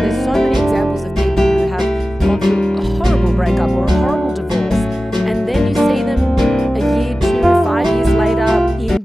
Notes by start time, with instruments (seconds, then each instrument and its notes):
Already playing: upright bass F#1, nylon-string guitar F#2 E3 A#3 D#4, trombone A3
0.13 trombone C4, closed hi-hat
0.33 nylon-string guitar A3 E4 G4, kick, closed hi-hat
0.53 upright bass F1, nylon-string guitar F3, trombone D4, kick, cross-stick, closed hi-hat
0.75 upright bass F1, closed hi-hat
0.95 closed hi-hat
1.16 upright bass C2, nylon-string guitar A3 E4 G4, kick, cross-stick, closed hi-hat
1.36 upright bass C2, nylon-string guitar C3 A3 E4 G4, kick, closed hi-hat
1.58 closed hi-hat
1.78 nylon-string guitar A3 E4 G4, cross-stick, closed hi-hat
1.99 kick, closed hi-hat
2.20 upright bass D#2, nylon-string guitar D#3 G3 C#4 F4, kick, closed hi-hat
2.41 upright bass D#2, nylon-string guitar G3 C#4 F4, cross-stick, closed hi-hat
2.62 closed hi-hat
2.83 upright bass A#1, kick, closed hi-hat
3.04 upright bass A#1, nylon-string guitar A#2 G3 C#4 F4, kick, cross-stick, closed hi-hat
3.26 trombone A3, closed hi-hat
3.46 nylon-string guitar G3 F4, trombone C4, closed hi-hat
3.67 kick, closed hi-hat
3.87 upright bass D2, nylon-string guitar D3 F#3 A3, trombone D4, kick, cross-stick, closed hi-hat
4.08 upright bass D2, closed hi-hat
4.29 closed hi-hat
4.50 upright bass A1, nylon-string guitar F#3 A3 C#4, kick, cross-stick, closed hi-hat
4.70 upright bass A1, nylon-string guitar A2 F#3 A3 C#4, kick, closed hi-hat
4.91 closed hi-hat
5.12 nylon-string guitar F#3 A3 C#4, cross-stick, closed hi-hat
5.33 kick, closed hi-hat
5.54 upright bass G1, nylon-string guitar G2 F3 A#3 D4, kick, closed hi-hat
5.75 upright bass G1, nylon-string guitar F3 A#3 D4, trombone D4, cross-stick, closed hi-hat
5.96 trombone A#3, closed hi-hat
6.16 upright bass D2, trombone C4, kick, closed hi-hat
6.37 upright bass C2, nylon-string guitar C3 E3 A#3 D4, kick, cross-stick, closed hi-hat
6.58 closed hi-hat
6.79 nylon-string guitar E3 A#3 D4, trombone D4, closed hi-hat
7.00 kick, closed hi-hat
7.21 upright bass F2, nylon-string guitar F3 A3 E4 G4, kick, cross-stick, closed hi-hat
7.42 upright bass F2, trombone F4, closed hi-hat
7.63 trombone D4, closed hi-hat
7.84 upright bass C2, nylon-string guitar A3 E4 G4, trombone E4, kick, cross-stick, closed hi-hat
8.05 upright bass C2, nylon-string guitar C3 A3 E4 G4, kick, closed hi-hat
8.26 closed hi-hat
8.46 nylon-string guitar A3 E4 G4, trombone F4, cross-stick, closed hi-hat
8.67 kick, closed hi-hat
8.88 upright bass E2, nylon-string guitar E3 G3 D4 F#4, kick, closed hi-hat